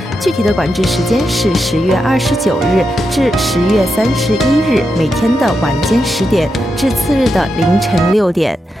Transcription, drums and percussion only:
0.12 mid tom
0.48 floor tom
0.66 floor tom
0.84 kick, crash
1.19 floor tom, ride
1.55 kick, snare, ride, tambourine
1.91 floor tom, ride
2.26 kick, ride
2.62 floor tom, ride
2.98 kick, snare, ride, tambourine
3.33 kick, floor tom, crash
3.69 ride
4.05 floor tom, ride
4.40 kick, snare, ride, tambourine
4.76 floor tom, ride
4.95 snare
5.12 kick, ride
5.48 floor tom, ride
5.83 kick, snare, ride, tambourine
6.19 floor tom, ride
6.55 kick, ride
6.90 floor tom, ride
7.26 kick, snare, ride, tambourine
7.62 floor tom, ride
7.80 snare
7.97 kick, ride

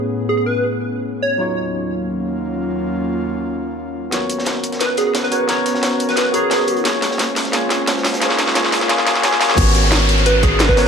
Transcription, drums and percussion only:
4.12 snare, closed hi-hat
4.30 closed hi-hat
4.39 snare
4.46 snare, closed hi-hat
4.64 closed hi-hat
4.72 snare, closed hi-hat
4.80 snare, closed hi-hat
4.97 snare, closed hi-hat
5.15 snare, closed hi-hat
5.23 snare
5.32 closed hi-hat
5.49 snare, closed hi-hat
5.66 snare, closed hi-hat
5.75 snare
5.83 snare, closed hi-hat
6.00 closed hi-hat
6.09 snare, closed hi-hat
6.16 snare, closed hi-hat
6.34 closed hi-hat
6.51 snare, closed hi-hat
6.59 snare
6.68 closed hi-hat
6.76 closed hi-hat
6.85 snare, closed hi-hat
7.02 snare, closed hi-hat
7.11 snare
7.18 snare, closed hi-hat
7.36 snare, closed hi-hat, open hi-hat
7.45 snare, closed hi-hat
7.53 snare, closed hi-hat
7.69 snare, closed hi-hat
7.87 snare, closed hi-hat
7.97 snare
8.04 snare, closed hi-hat, open hi-hat
8.13 snare, closed hi-hat
8.21 snare, closed hi-hat
8.30 snare
8.38 snare, closed hi-hat
8.47 snare
8.55 snare, closed hi-hat
8.64 snare
8.72 snare, closed hi-hat, open hi-hat
8.81 snare, closed hi-hat
8.89 snare, closed hi-hat
8.98 snare
9.07 snare, closed hi-hat
9.15 snare, closed hi-hat
9.23 snare, closed hi-hat
9.32 snare
9.41 snare, closed hi-hat, open hi-hat
9.49 snare
9.57 kick, closed hi-hat, crash
9.75 closed hi-hat
9.84 snare
9.92 snare, closed hi-hat
10.09 closed hi-hat
10.17 snare, closed hi-hat
10.26 closed hi-hat
10.43 kick, snare, closed hi-hat
10.59 snare, closed hi-hat
10.69 kick, snare
10.77 snare, closed hi-hat, open hi-hat

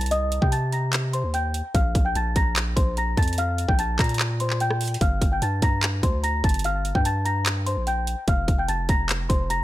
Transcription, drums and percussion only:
0.01 closed hi-hat
0.06 closed hi-hat
0.11 closed hi-hat
0.32 closed hi-hat
0.42 kick
0.52 closed hi-hat
0.72 closed hi-hat
0.93 clap, closed hi-hat
1.13 closed hi-hat
1.34 closed hi-hat
1.54 closed hi-hat
1.75 kick, closed hi-hat
1.95 kick, closed hi-hat
2.15 closed hi-hat
2.36 kick, closed hi-hat
2.56 clap, closed hi-hat
2.77 kick, closed hi-hat
2.97 closed hi-hat
3.17 kick, closed hi-hat
3.23 closed hi-hat
3.28 closed hi-hat
3.33 closed hi-hat
3.38 closed hi-hat
3.58 closed hi-hat
3.69 kick
3.79 closed hi-hat
3.99 kick, cross-stick, clap, closed hi-hat
4.04 closed hi-hat
4.09 closed hi-hat
4.14 closed hi-hat
4.19 clap, closed hi-hat
4.40 closed hi-hat
4.50 clap
4.60 closed hi-hat
4.71 cross-stick
4.81 closed hi-hat, open hi-hat
4.88 closed hi-hat
4.94 closed hi-hat
5.01 kick, closed hi-hat
5.22 kick, closed hi-hat
5.42 closed hi-hat
5.62 kick, closed hi-hat
5.83 clap, closed hi-hat
6.03 kick, closed hi-hat
6.24 closed hi-hat
6.44 kick, closed hi-hat
6.49 closed hi-hat
6.54 closed hi-hat
6.59 closed hi-hat
6.64 closed hi-hat
6.85 closed hi-hat
6.95 kick
7.05 closed hi-hat
7.26 closed hi-hat
7.46 clap, closed hi-hat
7.67 closed hi-hat
7.87 closed hi-hat
8.07 closed hi-hat
8.28 kick, closed hi-hat
8.48 kick, closed hi-hat
8.69 closed hi-hat
8.89 kick, closed hi-hat
9.09 clap, closed hi-hat
9.30 kick, closed hi-hat
9.50 closed hi-hat

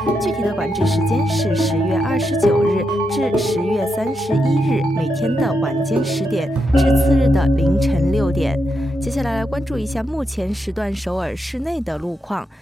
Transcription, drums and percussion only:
0.08 kendang slap, kendang high, kendang low
0.26 kendang slap
0.44 kendang slap, kendang high
0.81 kendang slap, kendang high
1.60 kendang low
1.80 kendang slap
2.03 kendang slap, kendang low
2.23 kendang slap
2.45 kendang low
2.67 kendang slap
2.89 kendang slap
3.34 kendang slap, kendang high, kendang low
3.59 kendang slap
3.83 kendang slap
4.07 kendang slap
4.31 kendang slap
5.39 kendang low
5.67 kendang slap
5.96 kendang slap, kendang high, kendang low
6.26 kendang slap
6.56 kendang low

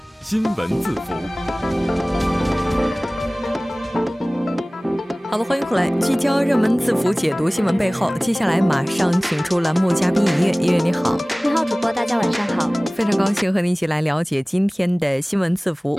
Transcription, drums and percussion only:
0.45 kick
0.97 kick
1.48 kick
2.00 kick
2.52 kick
3.03 kick
3.55 kick
4.07 kick
4.58 kick
5.10 kick
5.62 kick
6.14 kick
6.65 kick
7.17 kick
7.69 kick
8.21 kick
8.73 kick, closed hi-hat
8.87 closed hi-hat
8.99 closed hi-hat
9.13 closed hi-hat
9.24 kick, clap, closed hi-hat
9.39 closed hi-hat
9.51 closed hi-hat
9.65 closed hi-hat
9.76 kick, closed hi-hat
9.90 closed hi-hat
10.02 closed hi-hat
10.16 closed hi-hat
10.27 kick, clap, closed hi-hat
10.42 closed hi-hat
10.54 closed hi-hat
10.68 closed hi-hat
10.79 kick, closed hi-hat
10.93 closed hi-hat
11.05 closed hi-hat
11.19 closed hi-hat
11.31 kick, clap, closed hi-hat
11.45 closed hi-hat
11.57 closed hi-hat
11.71 closed hi-hat
11.82 kick, closed hi-hat
11.97 closed hi-hat
12.08 closed hi-hat
12.23 closed hi-hat
12.34 kick, clap, closed hi-hat
12.49 closed hi-hat
12.60 closed hi-hat
12.75 closed hi-hat
12.86 kick, closed hi-hat
13.01 closed hi-hat
13.12 closed hi-hat
13.26 closed hi-hat
13.38 kick, clap, closed hi-hat

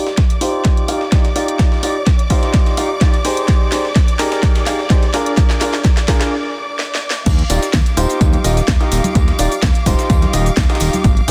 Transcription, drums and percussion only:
0.07 snare
0.17 kick, snare, closed hi-hat
0.30 closed hi-hat
0.41 closed hi-hat, open hi-hat
0.65 kick, snare, closed hi-hat
0.77 closed hi-hat
0.88 closed hi-hat, open hi-hat
1.01 snare
1.12 kick, snare, closed hi-hat
1.25 snare, closed hi-hat
1.36 closed hi-hat, open hi-hat
1.48 closed hi-hat
1.59 kick, snare, closed hi-hat
1.72 snare
1.83 closed hi-hat, open hi-hat
2.06 kick, snare, closed hi-hat
2.19 closed hi-hat
2.30 kick, closed hi-hat, open hi-hat
2.43 snare, closed hi-hat
2.54 kick, snare, closed hi-hat
2.66 snare, closed hi-hat
2.77 closed hi-hat, open hi-hat
3.01 kick, snare, closed hi-hat
3.14 closed hi-hat
3.25 open hi-hat
3.37 closed hi-hat
3.48 kick, snare, closed hi-hat
3.72 snare, closed hi-hat, open hi-hat
3.85 snare
3.96 kick, snare, closed hi-hat
4.08 closed hi-hat
4.19 snare, closed hi-hat, open hi-hat
4.32 snare, closed hi-hat
4.43 kick, snare, closed hi-hat
4.55 snare, closed hi-hat
4.66 snare, closed hi-hat, open hi-hat
4.79 snare
4.90 kick, snare, closed hi-hat
5.03 snare, closed hi-hat
5.14 snare, closed hi-hat, open hi-hat
5.26 closed hi-hat
5.37 kick, snare, closed hi-hat
5.50 snare
5.61 snare, closed hi-hat, open hi-hat
5.74 snare
5.85 kick, snare, closed hi-hat
5.97 snare, closed hi-hat
6.08 kick, snare, closed hi-hat, open hi-hat
6.21 snare, closed hi-hat
6.79 snare
6.95 snare
7.10 snare
7.26 kick, closed hi-hat, tambourine, crash, cabasa
7.38 closed hi-hat, tambourine
7.50 closed hi-hat, open hi-hat, tambourine, cabasa
7.62 snare, closed hi-hat, tambourine, cabasa
7.73 kick, snare, closed hi-hat, tambourine, cabasa
7.86 closed hi-hat, tambourine
7.97 closed hi-hat, open hi-hat, tambourine, cabasa
8.09 closed hi-hat, tambourine, cabasa
8.21 kick, closed hi-hat, tambourine, cabasa
8.33 closed hi-hat, tambourine, high conga
8.44 closed hi-hat, open hi-hat, tambourine, cabasa
8.57 snare, closed hi-hat, tambourine, cabasa
8.68 kick, snare, closed hi-hat, tambourine, cabasa
8.80 snare, closed hi-hat, tambourine
8.92 closed hi-hat, open hi-hat, tambourine, cabasa
9.04 closed hi-hat, tambourine, high conga, cabasa
9.15 kick, closed hi-hat, tambourine, cabasa
9.28 snare, closed hi-hat, tambourine
9.39 closed hi-hat, open hi-hat, tambourine, cabasa
9.52 closed hi-hat, tambourine, cabasa
9.62 kick, snare, closed hi-hat, tambourine, cabasa
9.74 closed hi-hat, tambourine
9.86 kick, closed hi-hat, open hi-hat, tambourine, cabasa
9.99 snare, closed hi-hat, tambourine, cabasa
10.10 kick, closed hi-hat, tambourine, cabasa
10.22 snare, closed hi-hat, tambourine, high conga
10.33 closed hi-hat, open hi-hat, tambourine, cabasa
10.46 closed hi-hat, tambourine, cabasa
10.57 kick, snare, closed hi-hat, tambourine, cabasa
10.63 snare, closed hi-hat
10.69 snare, closed hi-hat, tambourine
10.75 snare, closed hi-hat
10.80 open hi-hat, tambourine, cabasa
10.93 closed hi-hat, tambourine, high conga, cabasa
11.04 kick, closed hi-hat, tambourine, cabasa
11.16 closed hi-hat, tambourine

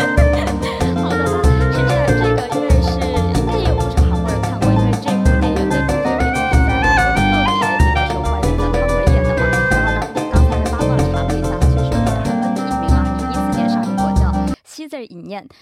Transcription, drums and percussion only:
0.00 pandeiro, tamborim, shaker
0.17 pandeiro, shaker, surdo
0.33 pandeiro, tamborim, shaker
0.47 pandeiro, tamborim, shaker
0.62 pandeiro, shaker
0.81 pandeiro, tamborim, shaker, surdo
0.98 pandeiro, shaker
1.10 pandeiro, tamborim
1.26 pandeiro, shaker
1.44 pandeiro, tamborim, shaker, surdo
1.61 pandeiro, shaker
1.75 pandeiro
1.90 pandeiro, tamborim, shaker
2.08 pandeiro, tamborim, shaker, surdo
2.24 pandeiro, shaker
2.38 pandeiro, tamborim
2.52 pandeiro, tamborim, shaker
2.70 pandeiro, shaker, surdo
2.88 pandeiro, tamborim, shaker
3.02 pandeiro, tamborim, shaker
3.16 pandeiro, shaker
3.35 pandeiro, tamborim, shaker, surdo
3.51 pandeiro, shaker
3.65 pandeiro, tamborim, surdo
3.80 pandeiro, shaker
3.97 pandeiro, tamborim, shaker, surdo
4.15 pandeiro, shaker
4.28 pandeiro, shaker
4.43 pandeiro, tamborim, shaker
4.62 pandeiro, tamborim, shaker, surdo
4.79 pandeiro, shaker
4.93 pandeiro, tamborim, shaker
5.08 pandeiro, tamborim, shaker
5.25 pandeiro, shaker, surdo
5.42 pandeiro, tamborim, shaker
5.56 pandeiro, tamborim
5.71 pandeiro, shaker
5.89 pandeiro, tamborim, shaker, surdo
6.06 pandeiro, shaker
6.20 pandeiro, tamborim, surdo
6.35 pandeiro, shaker
6.53 pandeiro, tamborim, shaker, surdo
6.69 pandeiro, shaker
6.84 pandeiro
6.99 pandeiro, tamborim, shaker
7.17 pandeiro, tamborim, shaker, surdo
7.33 pandeiro, shaker
7.48 pandeiro, tamborim
7.62 pandeiro, tamborim, shaker
7.80 pandeiro, shaker, surdo
7.97 pandeiro, tamborim, shaker
8.10 pandeiro, tamborim
8.25 pandeiro, shaker
8.43 pandeiro, tamborim, shaker, surdo
8.60 pandeiro, shaker
8.74 pandeiro, tamborim
8.89 pandeiro, shaker
9.07 pandeiro, tamborim, shaker, surdo
9.24 pandeiro, shaker
9.38 pandeiro
9.53 pandeiro, tamborim, shaker
9.72 pandeiro, tamborim, shaker, surdo
9.88 pandeiro, shaker
10.02 pandeiro, tamborim
10.17 pandeiro, tamborim, shaker
10.36 pandeiro, shaker, surdo
10.52 pandeiro, tamborim, shaker
10.66 pandeiro, tamborim, shaker
10.81 pandeiro, shaker
10.99 pandeiro, tamborim, shaker, surdo
11.16 pandeiro, shaker
11.30 pandeiro, tamborim, shaker
11.44 pandeiro, shaker
11.62 pandeiro, tamborim, shaker, surdo
11.78 pandeiro, shaker
11.92 pandeiro
12.07 pandeiro, tamborim, shaker
12.25 pandeiro, shaker, surdo
12.42 pandeiro, shaker
12.56 pandeiro, shaker
12.71 pandeiro, shaker, surdo
12.88 pandeiro, shaker, surdo
13.05 pandeiro, shaker
13.19 pandeiro, shaker
13.34 pandeiro, shaker, surdo
13.52 pandeiro, shaker, surdo
13.68 pandeiro, shaker
13.83 pandeiro
13.98 pandeiro, shaker, surdo
14.16 pandeiro, shaker, surdo
14.33 pandeiro, shaker
14.47 pandeiro, shaker

